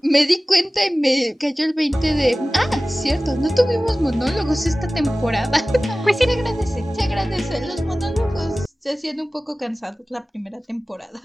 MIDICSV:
0, 0, Header, 1, 6, 480
1, 0, Start_track
1, 0, Key_signature, 3, "major"
1, 0, Tempo, 779626
1, 1188, Time_signature, 4, 2, 24, 8
1, 5329, End_track
2, 0, Start_track
2, 0, Title_t, "Tonewheel organ"
2, 0, Program_c, 0, 16
2, 1172, Note_on_c, 0, 57, 60
2, 1186, Note_on_c, 0, 66, 57
2, 1195, Note_on_c, 0, 80, 56
2, 1205, Note_on_c, 0, 76, 64
2, 2835, Note_off_c, 0, 57, 0
2, 2843, Note_off_c, 0, 66, 0
2, 2847, Note_off_c, 0, 80, 0
2, 2852, Note_off_c, 0, 76, 0
2, 2856, Note_on_c, 0, 57, 67
2, 2867, Note_on_c, 0, 64, 58
2, 2875, Note_on_c, 0, 80, 55
2, 2886, Note_on_c, 0, 73, 66
2, 4523, Note_off_c, 0, 64, 0
2, 4527, Note_off_c, 0, 80, 0
2, 4532, Note_off_c, 0, 73, 0
2, 4551, Note_on_c, 0, 80, 56
2, 4552, Note_on_c, 0, 71, 45
2, 4777, Note_off_c, 0, 80, 0
2, 4778, Note_off_c, 0, 71, 0
2, 4788, Note_on_c, 0, 76, 63
2, 4793, Note_on_c, 0, 68, 55
2, 4925, Note_off_c, 0, 76, 0
2, 4928, Note_off_c, 0, 68, 0
2, 4931, Note_on_c, 0, 64, 47
2, 4931, Note_on_c, 0, 73, 55
2, 4997, Note_off_c, 0, 57, 0
2, 5004, Note_on_c, 0, 57, 65
2, 5014, Note_on_c, 0, 66, 61
2, 5026, Note_on_c, 0, 68, 63
2, 5037, Note_on_c, 0, 76, 72
2, 5159, Note_off_c, 0, 64, 0
2, 5159, Note_off_c, 0, 73, 0
2, 5329, Note_off_c, 0, 57, 0
2, 5329, Note_off_c, 0, 66, 0
2, 5329, Note_off_c, 0, 68, 0
2, 5329, Note_off_c, 0, 76, 0
2, 5329, End_track
3, 0, Start_track
3, 0, Title_t, "Kalimba"
3, 0, Program_c, 1, 108
3, 1192, Note_on_c, 1, 73, 77
3, 1199, Note_on_c, 1, 64, 60
3, 1327, Note_off_c, 1, 73, 0
3, 1331, Note_off_c, 1, 64, 0
3, 1581, Note_on_c, 1, 69, 65
3, 1585, Note_on_c, 1, 61, 50
3, 1805, Note_off_c, 1, 69, 0
3, 1807, Note_off_c, 1, 61, 0
3, 1916, Note_on_c, 1, 73, 63
3, 1918, Note_on_c, 1, 64, 48
3, 2049, Note_off_c, 1, 73, 0
3, 2050, Note_off_c, 1, 64, 0
3, 2393, Note_on_c, 1, 73, 70
3, 2399, Note_on_c, 1, 64, 54
3, 2752, Note_off_c, 1, 73, 0
3, 2755, Note_off_c, 1, 64, 0
3, 3119, Note_on_c, 1, 76, 76
3, 3120, Note_on_c, 1, 68, 56
3, 3342, Note_off_c, 1, 68, 0
3, 3342, Note_off_c, 1, 76, 0
3, 3504, Note_on_c, 1, 73, 60
3, 3506, Note_on_c, 1, 64, 47
3, 3589, Note_off_c, 1, 73, 0
3, 3591, Note_off_c, 1, 64, 0
3, 3836, Note_on_c, 1, 69, 69
3, 3841, Note_on_c, 1, 61, 56
3, 4287, Note_off_c, 1, 69, 0
3, 4290, Note_off_c, 1, 61, 0
3, 5329, End_track
4, 0, Start_track
4, 0, Title_t, "Clean electric guitar"
4, 0, Program_c, 2, 27
4, 1189, Note_on_c, 2, 54, 65
4, 1425, Note_on_c, 2, 57, 49
4, 1666, Note_on_c, 2, 68, 58
4, 1907, Note_on_c, 2, 64, 50
4, 2146, Note_off_c, 2, 68, 0
4, 2148, Note_on_c, 2, 68, 57
4, 2385, Note_off_c, 2, 64, 0
4, 2388, Note_on_c, 2, 64, 51
4, 2626, Note_off_c, 2, 57, 0
4, 2629, Note_on_c, 2, 57, 48
4, 2865, Note_off_c, 2, 54, 0
4, 2867, Note_off_c, 2, 57, 0
4, 2867, Note_on_c, 2, 57, 69
4, 3109, Note_off_c, 2, 57, 0
4, 3111, Note_on_c, 2, 57, 69
4, 3130, Note_off_c, 2, 68, 0
4, 3353, Note_on_c, 2, 61, 47
4, 3835, Note_off_c, 2, 64, 0
4, 3837, Note_on_c, 2, 64, 51
4, 4306, Note_off_c, 2, 64, 0
4, 4308, Note_on_c, 2, 62, 54
4, 4449, Note_off_c, 2, 62, 0
4, 4449, Note_on_c, 2, 64, 43
4, 4544, Note_off_c, 2, 61, 0
4, 4547, Note_on_c, 2, 61, 55
4, 4778, Note_off_c, 2, 64, 0
4, 4785, Note_on_c, 2, 64, 52
4, 5021, Note_on_c, 2, 54, 70
4, 5025, Note_off_c, 2, 64, 0
4, 5027, Note_on_c, 2, 68, 61
4, 5046, Note_off_c, 2, 57, 0
4, 5265, Note_on_c, 2, 57, 53
4, 5329, Note_off_c, 2, 54, 0
4, 5329, Note_off_c, 2, 57, 0
4, 5329, Note_off_c, 2, 61, 0
4, 5329, Note_off_c, 2, 68, 0
4, 5329, End_track
5, 0, Start_track
5, 0, Title_t, "Picked electric bass"
5, 0, Program_c, 3, 34
5, 1186, Note_on_c, 3, 30, 89
5, 1379, Note_off_c, 3, 30, 0
5, 1574, Note_on_c, 3, 30, 74
5, 1842, Note_off_c, 3, 30, 0
5, 1907, Note_on_c, 3, 37, 74
5, 2100, Note_off_c, 3, 37, 0
5, 2153, Note_on_c, 3, 42, 73
5, 2343, Note_off_c, 3, 42, 0
5, 2391, Note_on_c, 3, 38, 72
5, 2582, Note_off_c, 3, 38, 0
5, 2627, Note_on_c, 3, 37, 77
5, 2820, Note_off_c, 3, 37, 0
5, 2870, Note_on_c, 3, 33, 78
5, 3061, Note_off_c, 3, 33, 0
5, 3103, Note_on_c, 3, 33, 86
5, 3412, Note_off_c, 3, 33, 0
5, 3492, Note_on_c, 3, 37, 66
5, 3569, Note_off_c, 3, 37, 0
5, 3585, Note_on_c, 3, 45, 88
5, 3778, Note_off_c, 3, 45, 0
5, 3831, Note_on_c, 3, 33, 78
5, 4022, Note_off_c, 3, 33, 0
5, 4070, Note_on_c, 3, 40, 79
5, 4261, Note_off_c, 3, 40, 0
5, 4312, Note_on_c, 3, 33, 82
5, 4694, Note_off_c, 3, 33, 0
5, 4791, Note_on_c, 3, 28, 77
5, 4982, Note_off_c, 3, 28, 0
5, 5026, Note_on_c, 3, 30, 90
5, 5219, Note_off_c, 3, 30, 0
5, 5270, Note_on_c, 3, 30, 78
5, 5329, Note_off_c, 3, 30, 0
5, 5329, End_track
6, 0, Start_track
6, 0, Title_t, "Drums"
6, 1187, Note_on_c, 9, 36, 90
6, 1187, Note_on_c, 9, 42, 72
6, 1249, Note_off_c, 9, 36, 0
6, 1249, Note_off_c, 9, 42, 0
6, 1432, Note_on_c, 9, 42, 69
6, 1494, Note_off_c, 9, 42, 0
6, 1577, Note_on_c, 9, 42, 40
6, 1639, Note_off_c, 9, 42, 0
6, 1673, Note_on_c, 9, 42, 90
6, 1676, Note_on_c, 9, 38, 81
6, 1735, Note_off_c, 9, 42, 0
6, 1738, Note_off_c, 9, 38, 0
6, 1908, Note_on_c, 9, 36, 70
6, 1909, Note_on_c, 9, 42, 57
6, 1970, Note_off_c, 9, 36, 0
6, 1970, Note_off_c, 9, 42, 0
6, 2151, Note_on_c, 9, 42, 61
6, 2213, Note_off_c, 9, 42, 0
6, 2389, Note_on_c, 9, 42, 60
6, 2390, Note_on_c, 9, 36, 76
6, 2451, Note_off_c, 9, 42, 0
6, 2452, Note_off_c, 9, 36, 0
6, 2541, Note_on_c, 9, 38, 29
6, 2602, Note_off_c, 9, 38, 0
6, 2628, Note_on_c, 9, 38, 94
6, 2634, Note_on_c, 9, 42, 82
6, 2689, Note_off_c, 9, 38, 0
6, 2696, Note_off_c, 9, 42, 0
6, 2868, Note_on_c, 9, 42, 54
6, 2870, Note_on_c, 9, 36, 87
6, 2929, Note_off_c, 9, 42, 0
6, 2931, Note_off_c, 9, 36, 0
6, 3012, Note_on_c, 9, 42, 44
6, 3074, Note_off_c, 9, 42, 0
6, 3108, Note_on_c, 9, 42, 75
6, 3170, Note_off_c, 9, 42, 0
6, 3354, Note_on_c, 9, 42, 65
6, 3416, Note_off_c, 9, 42, 0
6, 3499, Note_on_c, 9, 42, 45
6, 3560, Note_off_c, 9, 42, 0
6, 3591, Note_on_c, 9, 42, 88
6, 3594, Note_on_c, 9, 38, 87
6, 3653, Note_off_c, 9, 42, 0
6, 3656, Note_off_c, 9, 38, 0
6, 3829, Note_on_c, 9, 36, 71
6, 3830, Note_on_c, 9, 42, 58
6, 3891, Note_off_c, 9, 36, 0
6, 3891, Note_off_c, 9, 42, 0
6, 4070, Note_on_c, 9, 36, 66
6, 4075, Note_on_c, 9, 42, 64
6, 4132, Note_off_c, 9, 36, 0
6, 4137, Note_off_c, 9, 42, 0
6, 4310, Note_on_c, 9, 36, 84
6, 4311, Note_on_c, 9, 42, 64
6, 4372, Note_off_c, 9, 36, 0
6, 4372, Note_off_c, 9, 42, 0
6, 4462, Note_on_c, 9, 38, 28
6, 4524, Note_off_c, 9, 38, 0
6, 4547, Note_on_c, 9, 38, 94
6, 4553, Note_on_c, 9, 42, 77
6, 4609, Note_off_c, 9, 38, 0
6, 4615, Note_off_c, 9, 42, 0
6, 4786, Note_on_c, 9, 42, 58
6, 4848, Note_off_c, 9, 42, 0
6, 4930, Note_on_c, 9, 42, 48
6, 4991, Note_off_c, 9, 42, 0
6, 5026, Note_on_c, 9, 36, 96
6, 5026, Note_on_c, 9, 42, 79
6, 5088, Note_off_c, 9, 36, 0
6, 5088, Note_off_c, 9, 42, 0
6, 5274, Note_on_c, 9, 42, 73
6, 5329, Note_off_c, 9, 42, 0
6, 5329, End_track
0, 0, End_of_file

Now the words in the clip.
Me di cuenta y me cayó el 20 de. Ah, cierto, no tuvimos monólogos esta temporada. Pues sí. Se agradece, se agradece. Los monólogos se hacían un poco cansados la primera temporada.